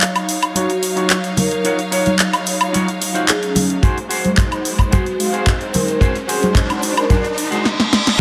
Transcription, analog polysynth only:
0.00 0.39 F#3 medium
0.00 0.39 D#4 medium
0.00 0.40 C#5 medium
0.00 0.39 F5 medium
0.42 0.57 F#3 medium
0.42 0.57 D#4 medium
0.42 0.57 F4 medium
0.42 0.57 C#5 medium
0.83 1.21 F#3 medium
0.83 1.21 D#4 medium
0.83 1.22 F5 medium
1.24 1.62 F#3 medium
1.24 1.62 D#4 medium
1.24 1.62 C#5 medium
1.24 1.62 F5 medium
1.65 1.80 F#3 medium
1.65 1.80 D#4 medium
1.65 1.80 F4 medium
1.65 1.80 C#5 medium
2.05 2.57 F#3 medium
2.05 2.57 D#4 medium
2.05 2.58 C#5 loud
2.05 2.57 F5 medium
2.60 2.74 F#3 medium
2.60 2.75 D#4 medium
2.60 2.75 F4 medium
2.60 2.75 C#5 medium
3.01 3.39 F#3 medium
3.01 3.39 D#4 medium
3.01 3.39 F5 medium
3.41 3.80 F#3 medium
3.41 3.80 C#4 medium
3.41 3.80 D#4 medium
3.41 3.80 F5 medium
3.82 3.97 G#3 medium
3.82 3.98 D#4 medium
3.82 3.98 F#4 medium
3.82 3.98 C5 medium
4.24 4.75 G#3 medium
4.24 4.76 D#4 medium
4.24 4.76 F#4 medium
4.24 4.76 C5 loud
4.78 4.93 G#3 medium
4.78 4.93 D#4 medium
4.78 4.93 F#4 medium
4.78 4.93 C5 medium
5.19 5.57 G#3 medium
5.19 5.57 D#4 medium
5.19 5.58 F#4 medium
5.19 5.58 F5 medium
5.60 5.98 G#3 medium
5.60 5.98 D#4 medium
5.60 5.98 F#4 medium
5.60 5.98 C5 medium
6.00 6.16 G#3 medium
6.00 6.16 D#4 medium
6.00 6.16 F#4 medium
6.00 6.16 C5 medium
6.41 6.93 G#3 medium
6.41 6.94 D#4 medium
6.41 6.94 F#4 medium
6.41 6.94 C5 loud
6.96 7.11 G#3 medium
6.96 7.11 D#4 medium
6.96 7.11 F#4 medium
6.96 7.11 C5 medium
7.51 7.65 G#3 medium
7.51 7.65 D#4 medium
7.51 7.65 F#4 medium
7.51 7.66 C5 medium

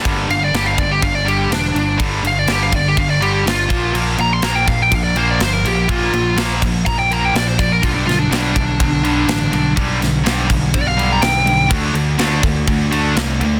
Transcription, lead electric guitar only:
0.31 0.42 F5 medium
0.44 0.54 D5 medium
0.55 0.66 G4 medium
0.66 0.78 F5 medium
0.79 0.90 D5 medium
0.91 1.02 G4 medium
1.03 1.15 F5 medium
1.15 1.26 D5 medium
1.28 1.51 G4 medium
1.53 1.99 D4 medium
2.27 2.39 F5 medium
2.39 2.49 D5 medium
2.52 2.62 G4 medium
2.62 2.73 F5 medium
2.75 2.86 D5 medium
2.88 2.98 G4 medium
2.98 3.09 F5 loud
3.10 3.21 D5 medium
3.23 3.45 G4 medium
3.48 3.94 F4 loud
4.21 4.33 A#5 loud
4.33 4.44 C6 medium
4.43 4.55 A#5 medium
4.55 4.67 G5 medium
4.68 4.82 F5 medium
4.82 4.93 G5 loud
4.94 5.03 F5 medium
5.04 5.15 D5 loud
5.17 5.28 C5 loud
5.31 5.41 D5 medium
5.41 5.53 C5 medium
5.53 5.67 A#4 medium
5.67 5.89 G4 medium
5.90 6.36 F4 loud
6.86 6.98 A#5 loud
6.99 7.12 G5 medium
7.12 7.23 A#5 loud
7.25 7.35 G5 medium
7.35 7.47 D5 medium
7.48 7.59 C5 medium
7.59 7.71 D5 medium
7.72 7.83 A#4 medium
7.84 7.94 F4 medium
7.94 8.06 D4 medium
8.07 8.19 F4 medium
8.19 8.29 D4 loud
8.30 9.73 D4 medium
10.74 10.87 D5 loud
10.87 11.10 F5 loud
11.13 11.22 A#5 medium
11.22 11.69 G5 loud

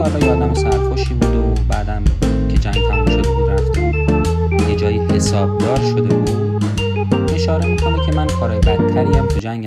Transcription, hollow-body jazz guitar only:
0.21 0.52 F3 soft
0.21 0.52 C4 medium
0.21 0.52 E4 medium
0.21 0.52 A4 medium
1.22 1.52 A#3 medium
1.22 1.52 D#4 medium
1.22 1.53 G4 medium
2.22 2.53 D#3 medium
2.22 2.53 A3 medium
2.22 2.53 C4 medium
3.07 3.22 F3 medium
3.07 3.22 A3 medium
3.07 3.22 D4 medium
4.08 4.23 F3 medium
4.08 4.23 A3 medium
4.08 4.23 D4 medium
5.09 5.24 D#3 medium
5.09 5.24 G#3 medium
5.09 5.25 C4 medium
6.10 6.25 F3 soft
6.10 6.25 G#3 medium
6.10 6.25 D4 medium
7.12 7.26 D#3 medium
7.12 7.26 A#3 medium
7.12 7.26 C4 medium
7.12 7.27 G4 medium
8.79 9.09 F3 soft
8.79 9.10 A#3 medium
8.79 9.10 D4 medium

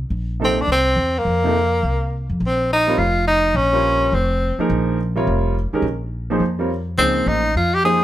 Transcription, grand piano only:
0.40 0.56 C3 medium
0.40 0.56 F3 medium
0.40 0.56 A#3 medium
0.40 0.56 D#4 medium
0.40 0.57 A4 medium
1.43 1.53 C3 medium
1.43 1.54 F3 medium
1.43 1.54 A#3 medium
1.43 1.54 D#4 medium
1.43 1.55 A4 medium
2.87 2.97 G3 medium
2.87 2.97 C4 medium
2.87 2.98 F4 medium
2.87 2.98 A#4 medium
2.87 2.98 C#5 medium
3.73 4.10 G3 medium
3.73 4.11 F4 medium
3.73 4.11 A#4 medium
3.73 4.11 C5 medium
3.73 4.11 C#5 medium
4.59 4.96 F3 medium
4.59 4.97 A#3 medium
4.59 4.97 D#4 medium
4.59 4.97 G#4 medium
4.59 4.97 A#4 medium
5.16 5.54 C3 medium
5.16 5.53 G3 medium
5.16 5.54 F4 medium
5.16 5.54 A#4 medium
5.16 5.54 C#5 medium
5.73 5.83 D#3 medium
5.73 5.83 G#3 medium
5.73 5.84 C#4 medium
5.73 5.84 G4 medium
5.73 5.84 A#4 medium
6.30 6.40 F3 medium
6.30 6.40 A#3 medium
6.30 6.41 D#4 medium
6.30 6.41 G#4 medium
6.30 6.41 C5 medium
6.59 6.69 G3 medium
6.59 6.69 C4 medium
6.59 6.69 F4 medium
6.59 6.69 A#4 medium
6.59 6.70 C#5 medium
6.98 7.41 F3 medium
6.98 7.41 A#3 medium
6.98 7.41 D#4 medium
6.98 7.41 G#4 medium
6.98 7.41 C5 medium
7.84 8.00 F3 medium
7.84 8.00 A#3 soft
7.84 8.00 D#4 medium
7.84 8.00 G#4 medium
7.84 8.01 C5 medium

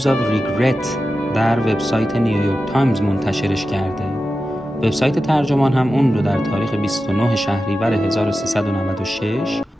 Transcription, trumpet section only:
0.05 0.76 D5 loud
0.79 1.14 B4 medium
1.17 1.35 B4 medium
1.37 1.54 G4 medium
1.55 2.29 G4 medium
2.32 2.69 B4 medium
2.72 2.91 G4 medium
2.93 3.11 E4 medium
3.11 5.52 F#4 medium
5.93 6.30 A4 medium
6.33 7.05 C#5 medium
7.10 7.81 C#5 medium
7.85 8.56 E5 medium
8.59 8.97 C#5 medium
8.98 9.16 A4 medium
9.18 9.35 B4 medium
9.36 9.63 C#5 medium

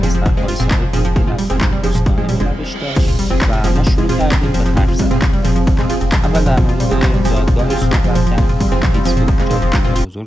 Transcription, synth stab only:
0.03 0.10 F3 medium
0.03 0.10 C4 medium
0.03 0.10 G#4 medium
0.37 0.44 F3 medium
0.37 0.44 C4 medium
0.37 0.44 G#4 medium
0.60 0.67 F3 medium
0.60 0.67 C4 medium
0.60 0.67 G#4 medium
0.93 1.01 F3 medium
0.93 1.01 C4 medium
0.93 1.01 G#4 medium
1.16 1.27 F3 medium
1.16 1.27 C4 medium
1.16 1.27 G#4 medium
1.50 1.57 F3 medium
1.50 1.57 C4 medium
1.50 1.57 G#4 medium
1.84 1.91 F3 medium
1.84 1.91 C4 medium
1.84 1.91 G#4 medium
2.18 2.25 F3 medium
2.18 2.25 C4 medium
2.18 2.25 G#4 medium
2.40 2.47 F3 medium
2.40 2.47 C4 medium
2.40 2.47 G#4 medium
2.96 3.08 F3 medium
2.96 3.08 C4 medium
2.96 3.08 G#4 medium
3.30 3.37 F3 medium
3.30 3.37 C4 medium
3.30 3.37 G#4 medium
3.64 3.71 F3 medium
3.64 3.71 C4 medium
3.64 3.71 G#4 medium
3.98 4.05 F3 medium
3.98 4.05 C4 medium
3.98 4.05 G#4 medium
4.09 4.16 F3 medium
4.09 4.16 C4 medium
4.09 4.16 G#4 loud
4.43 4.54 F3 medium
4.43 4.54 C4 medium
4.43 4.54 G#4 medium
4.77 4.88 F3 medium
4.77 4.88 C4 medium
4.77 4.88 G#4 medium
5.11 5.18 F3 medium
5.11 5.18 C4 medium
5.11 5.18 G#4 medium
5.45 5.52 F3 medium
5.45 5.52 C4 medium
5.45 5.52 G#4 medium
5.78 5.85 F3 medium
5.78 5.85 C4 medium
5.78 5.85 G#4 loud
5.90 5.97 F3 medium
5.90 5.97 C4 medium
5.90 5.97 G#4 loud
6.24 6.35 F3 medium
6.24 6.35 C4 medium
6.24 6.35 G#4 medium
6.57 6.69 F3 medium
6.57 6.69 C4 medium
6.57 6.69 G#4 medium
6.91 6.98 F3 medium
6.91 6.98 C4 medium
6.91 6.98 G#4 medium
7.25 7.32 F3 medium
7.25 7.32 C4 medium
7.25 7.32 G#4 medium
7.59 7.66 F3 medium
7.59 7.66 C4 medium
7.59 7.66 G#4 medium
7.70 7.77 F3 medium
7.70 7.77 C4 medium
7.70 7.77 G#4 loud
8.04 8.15 F3 medium
8.04 8.15 C4 medium
8.04 8.15 G#4 medium
8.38 8.49 F3 medium
8.38 8.49 C4 medium
8.38 8.49 G#4 medium
8.72 8.79 F3 medium
8.72 8.79 C4 medium
8.72 8.79 G#4 medium
9.06 9.13 F3 medium
9.06 9.13 C4 medium
9.06 9.13 G#4 medium
9.39 9.46 F3 medium
9.39 9.46 C4 medium
9.39 9.46 G#4 medium
9.85 9.91 F3 medium
9.85 9.91 C4 medium
9.85 9.91 G#4 medium

